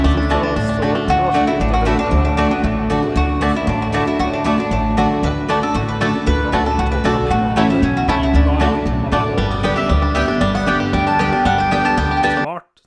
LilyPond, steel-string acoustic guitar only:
\new Staff \with { instrumentName = "Steel-string acoustic guitar" } { \time 4/4 \key d \major \tempo 4 = 231 << { r4 <d a d' fis'>4 r4 <d a d' fis'>8 <d' fis'>8 | r4 <d a d' fis'>8 <d' fis'>8 r4 <d a d' fis'>8 <d' fis'>8 | r4 <d a d' fis'>8 <d' fis'>8 r4 <d a d' fis'>8 <d' fis'>8 | r4 <d a d' fis'>8 <d' fis'>8 r4 <d a d' fis'>8 <d' fis'>8 |
r4 <d a d' fis'>8 <d' fis'>8 r4 <d a d' fis'>4 | r4 <d a d' fis'>8 <d' fis'>8 r4 <d a d' fis'>8 <d' fis'>8 | r4 <d a d' fis'>8 <d' fis'>8 r4 <d a d' fis'>4 | r4 <e a cis' e'>8 <cis' e'>8 r2 |
r4 <d a d' fis'>8 <d' fis'>8 r4 <d a d' fis'>4 | r4 <d g b g'>8 <b g'>8 r4 <d g b g'>8 <b g'>8 | r4 <d g b g'>4 r4 <d g b g'>8 <b g'>8 | r4 <d g b g'>4 r4 <d g b g'>8 <b g'>8 | } \\ { d2 a,2 | d2 a,2 | d2 a,2 | d2 a,2 |
d2 a,2 | d2 a,2 | d2 a,2 | a,2 b,4 cis4 |
d2 a,2 | g,2 d2 | g,2 d2 | g,2 d2 | } >> }